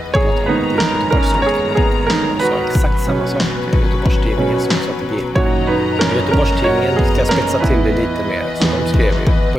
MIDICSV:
0, 0, Header, 1, 4, 480
1, 0, Start_track
1, 0, Tempo, 651466
1, 108, Time_signature, 4, 2, 24, 8
1, 7042, End_track
2, 0, Start_track
2, 0, Title_t, "Grand piano"
2, 0, Program_c, 0, 0
2, 0, Control_c, 0, 64, 127
2, 0, Note_on_c, 0, 40, 48
2, 0, Note_on_c, 0, 52, 42
2, 0, Note_on_c, 0, 59, 49
2, 75, Note_off_c, 0, 52, 0
2, 78, Note_off_c, 0, 59, 0
2, 100, Note_on_c, 0, 73, 93
2, 116, Note_on_c, 0, 68, 76
2, 118, Control_c, 0, 64, 0
2, 125, Note_off_c, 0, 40, 0
2, 264, Control_c, 0, 64, 127
2, 335, Note_off_c, 0, 68, 0
2, 339, Note_on_c, 0, 71, 76
2, 351, Note_off_c, 0, 73, 0
2, 354, Note_on_c, 0, 44, 45
2, 354, Note_on_c, 0, 51, 41
2, 360, Note_on_c, 0, 63, 62
2, 361, Note_on_c, 0, 59, 50
2, 574, Note_on_c, 0, 70, 78
2, 577, Note_off_c, 0, 63, 0
2, 590, Note_off_c, 0, 71, 0
2, 604, Note_on_c, 0, 63, 63
2, 681, Note_off_c, 0, 44, 0
2, 681, Note_off_c, 0, 51, 0
2, 684, Note_off_c, 0, 59, 0
2, 803, Note_off_c, 0, 70, 0
2, 814, Note_on_c, 0, 70, 75
2, 819, Note_off_c, 0, 63, 0
2, 847, Note_on_c, 0, 61, 59
2, 1043, Note_off_c, 0, 70, 0
2, 1046, Note_on_c, 0, 73, 85
2, 1061, Note_off_c, 0, 61, 0
2, 1077, Note_on_c, 0, 68, 67
2, 1103, Note_off_c, 0, 73, 0
2, 1130, Note_off_c, 0, 68, 0
2, 1290, Note_on_c, 0, 68, 67
2, 1320, Note_on_c, 0, 59, 50
2, 1522, Note_on_c, 0, 70, 74
2, 1537, Note_off_c, 0, 59, 0
2, 1546, Note_off_c, 0, 68, 0
2, 1553, Note_on_c, 0, 63, 63
2, 1764, Note_on_c, 0, 71, 85
2, 1773, Note_off_c, 0, 63, 0
2, 1782, Note_off_c, 0, 70, 0
2, 1788, Note_on_c, 0, 66, 59
2, 2035, Control_c, 0, 64, 0
2, 2145, Control_c, 0, 64, 127
2, 2226, Note_off_c, 0, 71, 0
2, 2238, Note_off_c, 0, 66, 0
2, 2259, Note_on_c, 0, 47, 43
2, 2259, Note_on_c, 0, 54, 43
2, 2266, Note_on_c, 0, 61, 48
2, 2593, Note_off_c, 0, 47, 0
2, 2593, Note_off_c, 0, 54, 0
2, 2597, Note_off_c, 0, 61, 0
2, 3218, Note_on_c, 0, 47, 38
2, 3223, Note_on_c, 0, 54, 35
2, 3226, Note_on_c, 0, 61, 43
2, 3438, Note_off_c, 0, 47, 0
2, 3440, Note_off_c, 0, 54, 0
2, 3442, Note_off_c, 0, 61, 0
2, 3945, Note_on_c, 0, 42, 46
2, 3945, Note_on_c, 0, 73, 83
2, 3948, Note_on_c, 0, 51, 44
2, 3953, Note_on_c, 0, 46, 52
2, 3956, Control_c, 0, 64, 0
2, 3958, Note_on_c, 0, 66, 72
2, 4095, Control_c, 0, 64, 127
2, 4176, Note_off_c, 0, 66, 0
2, 4178, Note_on_c, 0, 71, 71
2, 4188, Note_on_c, 0, 63, 57
2, 4193, Note_off_c, 0, 73, 0
2, 4406, Note_off_c, 0, 71, 0
2, 4411, Note_off_c, 0, 63, 0
2, 4413, Note_on_c, 0, 70, 75
2, 4423, Note_on_c, 0, 61, 60
2, 4637, Note_off_c, 0, 42, 0
2, 4638, Note_off_c, 0, 51, 0
2, 4640, Note_off_c, 0, 70, 0
2, 4641, Note_off_c, 0, 46, 0
2, 4648, Note_off_c, 0, 61, 0
2, 4651, Note_on_c, 0, 70, 74
2, 4665, Note_on_c, 0, 61, 62
2, 4882, Note_off_c, 0, 70, 0
2, 4889, Note_off_c, 0, 61, 0
2, 4893, Note_on_c, 0, 73, 80
2, 4908, Note_on_c, 0, 66, 67
2, 4949, Note_off_c, 0, 73, 0
2, 4962, Note_off_c, 0, 66, 0
2, 5130, Note_on_c, 0, 68, 64
2, 5146, Note_on_c, 0, 59, 55
2, 5361, Note_off_c, 0, 68, 0
2, 5370, Note_off_c, 0, 59, 0
2, 5371, Note_on_c, 0, 70, 77
2, 5386, Note_on_c, 0, 61, 58
2, 5601, Note_on_c, 0, 71, 68
2, 5610, Note_off_c, 0, 61, 0
2, 5613, Note_on_c, 0, 40, 47
2, 5613, Note_on_c, 0, 52, 45
2, 5619, Note_on_c, 0, 64, 60
2, 5620, Note_on_c, 0, 59, 50
2, 5627, Note_off_c, 0, 70, 0
2, 5638, Control_c, 0, 64, 0
2, 5759, Control_c, 0, 64, 127
2, 6065, Note_off_c, 0, 71, 0
2, 6074, Note_off_c, 0, 64, 0
2, 6324, Note_off_c, 0, 40, 0
2, 6330, Note_off_c, 0, 52, 0
2, 6332, Note_off_c, 0, 59, 0
2, 6335, Note_on_c, 0, 40, 41
2, 6341, Note_on_c, 0, 52, 39
2, 6343, Note_on_c, 0, 59, 45
2, 6557, Note_off_c, 0, 40, 0
2, 6560, Note_off_c, 0, 52, 0
2, 6561, Note_off_c, 0, 59, 0
2, 7042, End_track
3, 0, Start_track
3, 0, Title_t, "String section"
3, 0, Program_c, 1, 48
3, 0, Note_on_c, 1, 40, 56
3, 0, Note_on_c, 1, 52, 51
3, 0, Note_on_c, 1, 71, 62
3, 0, Note_on_c, 1, 75, 59
3, 78, Note_off_c, 1, 75, 0
3, 80, Note_off_c, 1, 40, 0
3, 82, Note_off_c, 1, 52, 0
3, 82, Note_off_c, 1, 71, 0
3, 100, Note_on_c, 1, 82, 74
3, 104, Note_on_c, 1, 59, 60
3, 105, Note_on_c, 1, 44, 68
3, 106, Note_on_c, 1, 51, 58
3, 2004, Note_off_c, 1, 82, 0
3, 2006, Note_off_c, 1, 44, 0
3, 2006, Note_off_c, 1, 59, 0
3, 2007, Note_off_c, 1, 51, 0
3, 2032, Note_on_c, 1, 61, 58
3, 2035, Note_on_c, 1, 47, 61
3, 2038, Note_on_c, 1, 54, 62
3, 2039, Note_on_c, 1, 71, 72
3, 3930, Note_off_c, 1, 61, 0
3, 3932, Note_off_c, 1, 47, 0
3, 3934, Note_off_c, 1, 71, 0
3, 3950, Note_on_c, 1, 75, 59
3, 3952, Note_on_c, 1, 42, 62
3, 3952, Note_on_c, 1, 82, 72
3, 5604, Note_off_c, 1, 54, 0
3, 5613, Note_off_c, 1, 42, 0
3, 5613, Note_off_c, 1, 82, 0
3, 5617, Note_on_c, 1, 52, 53
3, 5620, Note_on_c, 1, 40, 63
3, 5620, Note_on_c, 1, 71, 69
3, 7042, Note_off_c, 1, 40, 0
3, 7042, Note_off_c, 1, 52, 0
3, 7042, Note_off_c, 1, 71, 0
3, 7042, Note_off_c, 1, 75, 0
3, 7042, End_track
4, 0, Start_track
4, 0, Title_t, "Drums"
4, 110, Note_on_c, 9, 36, 81
4, 183, Note_off_c, 9, 36, 0
4, 590, Note_on_c, 9, 38, 89
4, 664, Note_off_c, 9, 38, 0
4, 829, Note_on_c, 9, 36, 80
4, 903, Note_off_c, 9, 36, 0
4, 968, Note_on_c, 9, 38, 24
4, 1041, Note_off_c, 9, 38, 0
4, 1306, Note_on_c, 9, 36, 66
4, 1380, Note_off_c, 9, 36, 0
4, 1546, Note_on_c, 9, 38, 90
4, 1619, Note_off_c, 9, 38, 0
4, 2027, Note_on_c, 9, 36, 84
4, 2101, Note_off_c, 9, 36, 0
4, 2504, Note_on_c, 9, 38, 89
4, 2578, Note_off_c, 9, 38, 0
4, 2746, Note_on_c, 9, 36, 78
4, 2820, Note_off_c, 9, 36, 0
4, 2988, Note_on_c, 9, 36, 72
4, 3062, Note_off_c, 9, 36, 0
4, 3466, Note_on_c, 9, 38, 85
4, 3539, Note_off_c, 9, 38, 0
4, 3947, Note_on_c, 9, 36, 83
4, 4021, Note_off_c, 9, 36, 0
4, 4428, Note_on_c, 9, 38, 89
4, 4502, Note_off_c, 9, 38, 0
4, 4669, Note_on_c, 9, 36, 80
4, 4742, Note_off_c, 9, 36, 0
4, 4805, Note_on_c, 9, 38, 26
4, 4879, Note_off_c, 9, 38, 0
4, 5149, Note_on_c, 9, 36, 69
4, 5222, Note_off_c, 9, 36, 0
4, 5387, Note_on_c, 9, 38, 96
4, 5460, Note_off_c, 9, 38, 0
4, 5628, Note_on_c, 9, 36, 79
4, 5702, Note_off_c, 9, 36, 0
4, 6348, Note_on_c, 9, 38, 93
4, 6421, Note_off_c, 9, 38, 0
4, 6586, Note_on_c, 9, 36, 79
4, 6659, Note_off_c, 9, 36, 0
4, 6720, Note_on_c, 9, 38, 24
4, 6794, Note_off_c, 9, 38, 0
4, 6827, Note_on_c, 9, 36, 79
4, 6901, Note_off_c, 9, 36, 0
4, 7042, End_track
0, 0, End_of_file